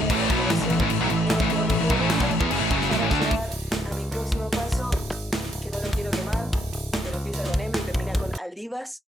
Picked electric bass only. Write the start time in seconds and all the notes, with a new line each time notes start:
0.00 C#1
0.10 A1
0.30 B1
0.50 A1
0.60 A1
0.70 A1
0.80 A1
0.90 A1
1.00 B1
1.10 A1
1.29 A1
1.40 A1
1.50 A1
1.70 A1
1.79 A1
1.90 B1
1.99 A1
2.20 B1
2.30 A1
2.41 E2
2.51 F#1
2.61 A1
2.70 F#1
2.91 B1
3.02 A1
3.11 D2
3.31 C#1
3.51 C#1
3.71 C#1
3.91 C#2
4.11 C#2
4.52 C#1
4.72 B1
4.92 C#1
5.12 G#1
5.32 C#1
5.53 C#1
5.72 C#1
5.93 F#1
6.13 A1
6.33 A1
6.53 C#1
6.73 C#1
6.93 C#1
7.13 C#2
7.34 C#2
7.74 C#1
7.95 B1
8.15 C#1
8.35 G#1